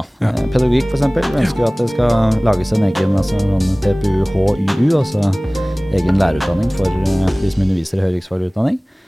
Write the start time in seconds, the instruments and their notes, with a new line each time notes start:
0.37 808-style bass G1, tine electric piano D3, nylon-string guitar G4, closed hi-hat
0.59 nylon-string guitar A4, closed hi-hat
0.80 tine electric piano G3, nylon-string guitar A#4, closed hi-hat
1.02 tine electric piano A#3, nylon-string guitar A4, closed hi-hat
1.23 tine electric piano D3, nylon-string guitar G4, clap, closed hi-hat
1.45 tine electric piano A#3, closed hi-hat
1.56 nylon-string guitar A4
1.66 closed hi-hat
1.77 closed hi-hat
1.88 tine electric piano D4, nylon-string guitar A#4, closed hi-hat
1.99 808-style bass G1
2.10 tine electric piano D3, nylon-string guitar C5, closed hi-hat
2.31 nylon-string guitar A#4, closed hi-hat
2.53 tine electric piano G3, nylon-string guitar A4, closed hi-hat
2.74 tine electric piano A#3, nylon-string guitar A#4, closed hi-hat
2.95 tine electric piano D3, nylon-string guitar C5, clap, closed hi-hat
3.18 808-style bass G1, tine electric piano A#3, closed hi-hat
3.28 nylon-string guitar A#4, closed hi-hat
3.39 808-style bass G1, closed hi-hat
3.60 808-style bass A#1, tine electric piano D4, nylon-string guitar D5, open hi-hat
3.82 808-style bass G1, tine electric piano D#3, nylon-string guitar G4, closed hi-hat
4.04 nylon-string guitar A4, closed hi-hat
4.25 tine electric piano G3, nylon-string guitar A#4, closed hi-hat
4.47 tine electric piano C4, nylon-string guitar A4, closed hi-hat
4.69 tine electric piano D#3, nylon-string guitar G4, clap, closed hi-hat
4.90 tine electric piano C4, closed hi-hat
5.01 nylon-string guitar A4
5.12 closed hi-hat
5.23 closed hi-hat
5.33 tine electric piano D#4, nylon-string guitar A#4, closed hi-hat
5.44 808-style bass A#1
5.55 tine electric piano D#3, nylon-string guitar C5, closed hi-hat
5.77 nylon-string guitar A#4, closed hi-hat
5.98 tine electric piano G3, nylon-string guitar A4, closed hi-hat
6.09 cross-stick
6.20 tine electric piano C4, nylon-string guitar A#4, closed hi-hat
6.41 tine electric piano D#3, nylon-string guitar C5, clap, closed hi-hat
6.63 808-style bass G1, tine electric piano C4, closed hi-hat
6.70 nylon-string guitar A#4, closed hi-hat
6.77 closed hi-hat
6.84 808-style bass G1, nylon-string guitar A4, closed hi-hat
6.95 808-style bass G1
7.06 808-style bass G1, tine electric piano D#4, nylon-string guitar G4, open hi-hat
7.28 808-style bass G1, tine electric piano D3 G3 A#3 D4, nylon-string guitar G4, kick, snare, crash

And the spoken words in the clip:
da. Ja. Eh, pedagogikk, f.eks. Vi ønsker jo at det skal lages en egen altså, sånn PPU-HYU, altså egen lærerutdanning for eh, de som underviser i høyere yrkesfaglig utdanning.